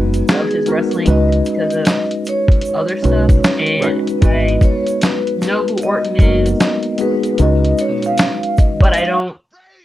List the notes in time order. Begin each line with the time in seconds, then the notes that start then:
Already playing: F#1 G#3 B3 D#4 F#4 B4
0.14 closed hi-hat, shaker
0.28 G#4, snare, closed hi-hat, shaker
0.51 closed hi-hat
0.66 G#3 B3 D#4 F#4 A#4, closed hi-hat, shaker
0.71 B4
0.91 closed hi-hat, shaker
1.05 C#2 G#3 C#4 D#4 F#4 B4, closed hi-hat, shaker
1.10 D#5
1.32 closed hi-hat
1.45 closed hi-hat, shaker
1.70 closed hi-hat, shaker
1.85 snare, closed hi-hat, shaker
2.11 closed hi-hat
2.25 C#5, closed hi-hat, shaker
2.48 kick, closed hi-hat
2.61 closed hi-hat, shaker
2.88 closed hi-hat
3.03 B1 G#3 C#4 D#4 F#4 B4, closed hi-hat, shaker
3.29 kick, closed hi-hat, shaker
3.44 snare, closed hi-hat, shaker
3.66 closed hi-hat
3.82 G#3 C#4 D#4 F#4 B4, closed hi-hat, shaker
3.86 B4
4.07 closed hi-hat, shaker
4.22 G#1 G#3 B3 D#4 F#4 B4 D#5, kick, closed hi-hat, shaker
4.48 closed hi-hat
4.61 C#5, kick, closed hi-hat, shaker
4.87 closed hi-hat, shaker
5.01 B4, snare, closed hi-hat, shaker
5.27 closed hi-hat
5.42 snare, closed hi-hat, shaker
5.68 closed hi-hat
5.78 closed hi-hat, shaker
5.83 D#5
6.05 closed hi-hat
6.19 F#1 G#3 A#3 D#4 F#4 A#4, kick, closed hi-hat, shaker
6.27 B3
6.46 closed hi-hat, shaker
6.60 snare, closed hi-hat, shaker
6.83 closed hi-hat
6.98 G#3 B3 D#4 F#4 G#4 B4, closed hi-hat, shaker
7.23 closed hi-hat, shaker
7.38 C#2 G#3 C#4 D#4 F#4 B4 D#5, closed hi-hat, shaker
7.65 closed hi-hat
7.78 C#5, closed hi-hat, shaker
8.02 F5, closed hi-hat, shaker
8.18 snare, closed hi-hat, shaker
8.43 closed hi-hat
8.57 D#5, kick, closed hi-hat, shaker
8.81 kick, closed hi-hat
8.94 closed hi-hat, shaker
8.98 F5